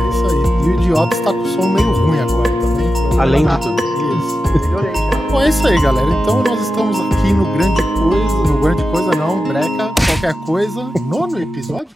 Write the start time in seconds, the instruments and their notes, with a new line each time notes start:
Already playing: steel-string acoustic guitar A#2 C#4 F4 A#4, ambient pad C#3 A#3 F4
0.11 sub bass A#1, steel-string acoustic guitar A#4
0.29 shaker
0.44 steel-string acoustic guitar F3, kick, shaker
0.62 shaker
0.78 steel-string acoustic guitar F4, kick
0.95 sub bass A#2, glockenspiel A#5, shaker
1.11 steel-string acoustic guitar A#4, cross-stick, shaker
1.29 shaker
1.45 steel-string acoustic guitar C#4
1.62 glockenspiel A#5, shaker
1.78 sub bass A#1, steel-string acoustic guitar A#2 A#4, glockenspiel C6, kick, shaker
1.95 sub bass F2, shaker
2.12 steel-string acoustic guitar F4
2.28 sub bass A#1, shaker
2.44 steel-string acoustic guitar C#4, cross-stick, shaker
2.62 sub bass A#1, shaker
2.66 shaker
2.70 shaker
2.75 steel-string acoustic guitar A#4, shaker
2.79 sub bass A#1, shaker
2.83 shaker
2.87 shaker
2.91 glockenspiel A#5, shaker
2.96 shaker
3.11 steel-string acoustic guitar F3, kick, shaker
3.28 sub bass A#1
3.37 shaker
3.44 steel-string acoustic guitar F4, kick
3.61 glockenspiel A#5, shaker
3.78 steel-string acoustic guitar A#4, glockenspiel C6, cross-stick, shaker
3.96 shaker
4.11 steel-string acoustic guitar C#4
4.29 shaker
4.44 sub bass G#1, steel-string acoustic guitar G#2 G#4, ambient pad C3 G#3 D#4, kick, shaker
4.62 sub bass D#2, shaker
4.77 steel-string acoustic guitar D#4
4.94 sub bass G#1, glockenspiel A#5, shaker
5.11 steel-string acoustic guitar C4, cross-stick, shaker
5.28 sub bass G#1, shaker
5.45 sub bass G#1, steel-string acoustic guitar G#4
5.60 glockenspiel A#5, shaker
5.77 steel-string acoustic guitar G#3, glockenspiel C6, kick, shaker
5.96 shaker
6.11 steel-string acoustic guitar D#4, kick
6.28 sub bass G#2, shaker
6.44 steel-string acoustic guitar G#4, cross-stick, shaker
6.62 shaker
6.77 steel-string acoustic guitar C4
6.94 glockenspiel A#5, shaker
7.11 sub bass G#1, steel-string acoustic guitar G#2 G#4, kick, shaker
7.29 sub bass D#2, shaker
7.44 steel-string acoustic guitar D#4
7.60 sub bass G#1, glockenspiel A#5, shaker
7.76 steel-string acoustic guitar C4, glockenspiel C6, cross-stick, shaker
7.95 sub bass G#1, shaker
8.11 sub bass G#1, steel-string acoustic guitar G#4
8.29 shaker
8.45 steel-string acoustic guitar G#3, kick, shaker
8.62 sub bass G#1, shaker
8.78 steel-string acoustic guitar D#4, kick
8.94 glockenspiel A#5, shaker
9.11 steel-string acoustic guitar G#4, cross-stick, shaker
9.29 shaker
9.45 steel-string acoustic guitar C4
9.62 glockenspiel A#5, shaker
9.78 ambient pad C#3 A#3 F4, shaker
9.96 shaker
10.29 shaker
10.46 shaker
10.63 shaker
10.96 shaker
11.13 shaker
11.30 shaker
11.63 shaker